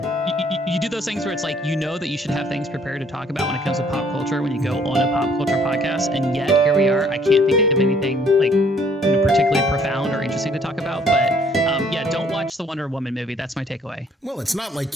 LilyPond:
<<
  \new Staff \with { instrumentName = "Flute" } { \time 3/4 \key d \minor \tempo 4 = 59 e''8. r16 d''4 r4 | r2. | r2. | r2. | }
  \new Staff \with { instrumentName = "Nylon-string guitar" } { \time 3/4 \key d \minor << { r2. | g''4. f''8 e''4 | d''4 bes'4. d''16 f''16 | g''4. f''8 e''4 | } \\ { d4 <f d'>4 <f d'>4 | d16 f16 d'16 f'8 f16 d'16 f'16 f16 d'16 f16 f'16 | d16 g16 d'16 g'8 g16 d'16 g'16 g16 d'16 g16 g'16 | cis16 e16 a16 e'8 e16 a16 e'16 e16 a16 e16 e'16 | } >> }
>>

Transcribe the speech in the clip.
you, you- you do those things where it's like you know that you should have things prepared to talk about when it comes to pop culture when you go on a pop culture podcast and yet here we are i can't think of anything like you know particularly profound or interesting to talk about but um, yeah don't watch the wonder woman movie that's my takeaway Well, it's not like